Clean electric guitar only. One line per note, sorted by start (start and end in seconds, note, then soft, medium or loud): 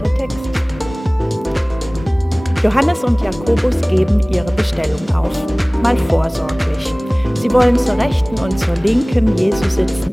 0.05 0.80 C5 loud
0.81 1.05 A4 loud
1.06 1.53 A4 loud
1.56 1.93 C5 loud
2.07 2.78 G4 loud
2.82 3.83 B4 loud
3.83 5.81 D5 medium
6.10 6.35 E5 loud
6.35 6.82 D5 loud
6.85 7.09 C5 medium
7.10 7.57 C5 loud
7.61 7.84 B4 medium
7.86 8.54 A4 medium
8.54 8.83 G4 medium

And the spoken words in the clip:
der Text. Johannes und Jakobus geben ihre Bestellung auf, mal vorsorglich. Sie wollen zur Rechten und zur Linken Jesu sitzen